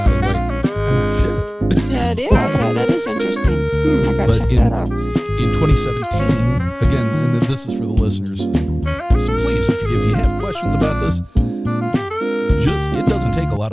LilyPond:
<<
  \new Staff \with { instrumentName = "Tenor saxophone" } { \time 4/4 \key bes \mixolydian \tempo 4 = 106 des'16 g'16 f'16 des'16 aes2 r4 | des'8 aes'16 bes'8 des''16 bes'16 des''16 bes'2 | r8 aes'2 f'16 des'8. des'8~ | des'4. r2 des'16 f'16 |
aes'16 bes'4 aes'8 f'8 aes'16 f'8 d'8 r8 | r8 d'16 f'16 g'16 bes'4 g'8 f'16 f'4 | }
  \new Staff \with { instrumentName = "Reed electric piano" } { \time 4/4 \key bes \mixolydian <aes c' d' f'>4 r8 <aes c' d' f'>8. r8 <aes c' d' f'>8. r8 | <aes c' d' f'>4 r8 <aes c' d' f'>8. r8 <aes c' d' f'>8. r8 | <aes c' d' f'>4 r8 <aes c' d' f'>8. r8 <d aes f' c''>8. r8 | <g bes des' f'>4 r8 <g bes des' f'>8. r8 <g bes des' f'>8. r8 |
<aes c' d' f'>4 r8 <aes c' d' f'>8. r8 <aes c' d' f'>8. r8 | <aes c' d' f'>4 r8 <aes c' d' f'>8. r8 <aes c' d' f'>8. r8 | }
  \new Staff \with { instrumentName = "Fingered electric bass" } { \clef bass \time 4/4 \key bes \mixolydian bes,,4~ bes,,16 aes,,4. aes,,8 bes,,16 f,16 r16 | bes,16 r16 bes,8 r4 d,8 d,8 c,8 bes,,8 | bes,,4~ bes,,16 aes,,4. aes,,8 bes,,16 f,16 r16 | ees,16 r16 ees8 r4 g,4 ees,16 ees,16 ees,16 r16 |
bes,,4~ bes,,16 aes,,4. aes,,8 bes,,16 f,16 r16 | bes,16 r16 bes,8 r4 d,4 c,8 d,8 | }
  \new DrumStaff \with { instrumentName = "Drums" } \drummode { \time 4/4 <hh bd>8 hh8 <hh sn>8 hh8 <hh bd>8 hh8 <hh sn>8 hh8 | <hh bd>8 hh8 <hh sn>8 hh8 <hh bd>8 hh8 sn8 toml16 tomfh16 | <hh bd>8 hh8 <hh sn>8 hh8 <hh bd>8 hh8 <hh sn>8 hh8 | <hh bd>8 hh8 <hh sn>8 hh8 <hh bd>8 hh8 <hh sn>8 hh8 |
<hh bd>8 hh8 <hh sn>8 hh8 <hh bd>8 hh8 <hh sn>8 hh8 | <hh bd>8 hh8 <hh sn>8 hh8 <hh bd>8 hh8 <hh sn>8 hh8 | }
>>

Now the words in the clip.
I was like, oh shit. Yeah, it is. that, that is interesting. Hmm, I got to check in- that out. in 2017 again and this is for the listeners so please if, if you have questions about this just it doesn't take a lot